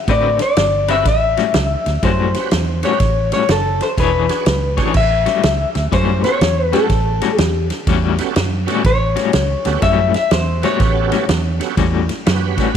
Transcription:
Already playing: E5
0.08 A2 D3 C4 F#4 B4 D5, kick, snare, ride
0.39 D5, muted clean electric guitar stroke, snare, ride
0.57 G1, muted clean electric guitar stroke, snare, ride
0.88 D3 C4 C#4 F#4 G4 B4 E5, snare, ride
1.05 A1 E5, muted clean electric guitar stroke, kick, snare, ride
1.37 A2 G3 C#4 F#4, snare, ride
1.54 C#2, muted clean electric guitar stroke, snare, ride
1.86 D2, muted clean electric guitar stroke, snare, ride
2.03 F#2 A2 G3 C#4 F#4 C5, kick, snare, ride
2.34 C#4 F#4 G4 B4, muted clean electric guitar stroke, snare, ride
2.51 E2, muted clean electric guitar stroke, snare, ride
2.83 A2 G3 C#4 F#4 G4 B4 C#5, snare, ride
3.00 A1, kick, snare, ride
3.32 A2 G3 C#4 F#4 C#5, snare, ride
3.49 F#1 A4, snare, ride
3.81 C5, muted clean electric guitar stroke, snare, ride
3.98 E1 E3 D4 G#4 B4 C#5, kick, snare, ride
4.29 D4 F#4 G#4 C#5, muted clean electric guitar stroke, snare, ride
4.46 C#2, muted clean electric guitar stroke, snare, ride
4.77 A2 E3 C#4 D4 F#4 G4 G#4 C#5, kick, snare, ride
4.94 A1 E5, muted clean electric guitar stroke, kick, snare, crash
5.26 A2 G3 C#4 F#4, snare, ride
5.43 C#2, muted clean electric guitar stroke, snare, ride
5.75 D2, muted clean electric guitar stroke, snare, ride
5.92 F#2 A2 G3 C#4 F#4 C5, kick, snare, ride
6.24 B3 C#4 F#4 G4 A4 C#5, muted clean electric guitar stroke, snare, ride
6.41 E2, muted clean electric guitar stroke, snare, ride
6.72 A2 G3 B3 C#4 F#4 G4 A4, snare, ride
6.90 A1, muted clean electric guitar stroke, kick, snare, ride
7.21 A2 G3 C#4 F#4, snare, ride
7.38 E2 G4, muted clean electric guitar stroke, snare, ride
7.70 muted clean electric guitar stroke, snare, ride
7.87 E2 A2 G3 C#4 F#4, kick, snare, ride
8.18 B3 C#4 F#4 G4 A4, muted clean electric guitar stroke, snare, ride
8.36 F#2, muted clean electric guitar stroke, snare, ride
8.66 A2 G3 B3 C#4 F#4 G4 A4, snare, ride
8.84 A1 C#5, muted clean electric guitar stroke, kick, snare, ride
9.16 A2 G3 C#4 F#4, snare, ride
9.33 C#2, muted clean electric guitar stroke, snare, ride
9.65 D2 B3 C#4 F#4 G4 A4, muted clean electric guitar stroke, snare, ride
9.82 F#2 A2 G3 C#4 F#4 E5, kick, snare, ride
10.14 E5, muted clean electric guitar stroke, snare, ride
10.31 E2 C5, muted clean electric guitar stroke, snare, ride
10.62 A2 G3 B3 C#4 F#4 G4 A4 C#5, snare, ride
10.80 A1, muted clean electric guitar stroke, kick, snare, ride
11.12 A2 G3 C#4 F#4, snare, ride
11.29 E2, muted clean electric guitar stroke, snare, ride
11.60 B3 C#4 F#4 G4 A4, muted clean electric guitar stroke, snare, ride
11.77 E2 A2 G3 C#4 F#4, kick, snare, ride
12.09 muted clean electric guitar stroke, snare, ride
12.26 F#2 B3 C#4 F#4 G4 B4, muted clean electric guitar stroke, snare, ride
12.57 A2 G3 C#4 F#4, kick, snare, ride

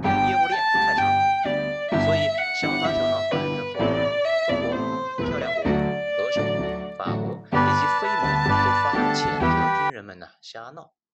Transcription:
0.04 G1 G2 D3 G3 B3 D4 G4 G5
0.51 A5
0.74 D2 D3 G3 B3 D4 G4
0.97 G1 G2 D3 G3 B3 D4 G4 G5
1.44 D2 D3 G3 B3 D4 G4 D5
1.91 G1 G2 D3 G3 B3 D4 E4 G4 E5
2.38 F#5
2.62 G1 G2 D3 G3 B3 D4 E4 G4
2.84 G1 G2 D3 G3 B3 D4 E4 G4 E5
3.31 G1 G2 D3 G3 B3 D4 E4 G4 B4
3.77 A1 A2 C3 A3 B3 C4 E4 A4 D5
4.25 E5
4.49 E1 E2 C3 A3 B3 C4 E4 A4 D5
4.71 A1 A2 C3 A3 B3 C4 E4 A4 C5
5.18 E1 E2 C3 A3 B3 C4 E4 A4 B4
5.41 E5
5.64 D2 D3 F#3 A3 D4 F#4 D5
6.35 A1 A2 D3 F#3 A3 D4 F#4
6.58 D2 D3 F#3 A3 D4 F#4
7.05 A1 A2 D3 F#3 A3 D4 F#4
7.52 G1 G2 D3 G3 B3 D4 G4 B4 D5 A5
8.03 B4 E5
8.22 D2 D3 G3 B3 D4 G4
8.45 G1 G2 D3 G3 B3 D4 G4 B4 D5
8.93 D2 D3 G3 B3 D4 G4 A4
9.22 C#2
9.28 D2
9.34 D#2
9.40 E2 E3 G3 B3 E4 G4 B4 G5

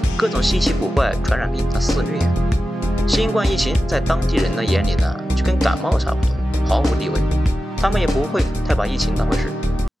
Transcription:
0.04 F1 C3 F3 G#3 F4 G#4, kick, closed hi-hat, crash
0.35 F1, closed hi-hat
0.50 F1, closed hi-hat
0.66 F1, snare, closed hi-hat
0.82 closed hi-hat
0.97 F1, kick, closed hi-hat
1.12 F1, closed hi-hat
1.27 F1, kick, closed hi-hat
1.43 F1
1.59 F1, closed hi-hat
1.74 F1, closed hi-hat
1.89 F1, snare, closed hi-hat
2.05 closed hi-hat
2.20 F2, closed hi-hat
2.36 F1, closed hi-hat
2.52 F1, kick, closed hi-hat
2.82 F1, closed hi-hat
2.98 F1, closed hi-hat
3.13 F1, snare, closed hi-hat
3.28 closed hi-hat
3.44 F1, kick, snare, closed hi-hat
3.60 F1, closed hi-hat
3.75 F1, kick, closed hi-hat
3.91 F1, closed hi-hat
4.06 F1, closed hi-hat
4.22 F1, closed hi-hat
4.37 F1, snare, closed hi-hat
4.53 closed hi-hat
4.68 F2, closed hi-hat
4.83 F1, closed hi-hat
4.99 C2 D#3 G3 D#4 G4, kick, closed hi-hat
5.30 C2, closed hi-hat
5.45 C2, closed hi-hat
5.61 C2, snare, closed hi-hat
5.76 closed hi-hat
5.92 C2, kick, closed hi-hat
6.07 C2, closed hi-hat
6.23 C2, kick, closed hi-hat
6.38 C2
6.53 C2, closed hi-hat
6.69 C2, closed hi-hat
6.84 C2, snare, closed hi-hat
7.00 closed hi-hat
7.15 G1, closed hi-hat
7.31 C2, closed hi-hat
7.46 D#1 A#2 G3, kick, closed hi-hat
7.77 D#1, closed hi-hat
7.92 D#1, closed hi-hat
8.07 D#1, snare, closed hi-hat
8.24 closed hi-hat
8.39 D#1, kick, snare, closed hi-hat
8.54 D#1, closed hi-hat
8.70 D#1, kick, closed hi-hat
8.85 D#1, closed hi-hat
9.01 D#1, closed hi-hat
9.16 D#1, closed hi-hat
9.32 D#1, snare, closed hi-hat
9.47 closed hi-hat
9.63 D#1, closed hi-hat
9.78 D#1, closed hi-hat

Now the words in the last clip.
各种稀奇古怪传染病啊肆虐，新冠疫情在当地人的眼里呢，就跟感冒差不多，毫无地位，他们也不会太把疫情当回事。